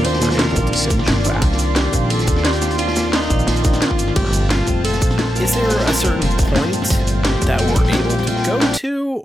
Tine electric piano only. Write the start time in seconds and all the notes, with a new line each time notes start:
Already playing: D#3 A#3 C4 D4 F4
0.03 D#3 A#3 C4 D4 F4
0.55 D#3 A#3 C4 D4 F4
1.24 D#3 A#3 C4 D4 F4
1.40 D#3 A#3 C4 D4 F4
1.92 D#3 A#3 C4 D4 F4
2.61 D#3 A#3 C4 D4 F4
2.77 D#3 A#3 C4 D4 F4
3.30 D#3 A#3 C4 F4 D5
3.63 D#3 A#3 C4 D4 F4
4.15 A#2 F3 G3 A3 C4
4.66 A#2 F3 G3 A3 C4
5.35 A#2 F3 G3 A3 C4
5.51 A#2 F3 G3 A3 C4
6.03 A#2 F3 G3 A#3 C4
6.72 A#2 F3 G3 A3 C4
6.89 A#2 F3 G3 A3 C4
7.40 A#2 F3 G3 A3 C4
8.10 A#2 F3 G3 A3 C4
8.26 A#2 F3 G3 A3 C4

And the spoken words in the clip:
that we're able to send you back. Is there a certain point that we're able to go to?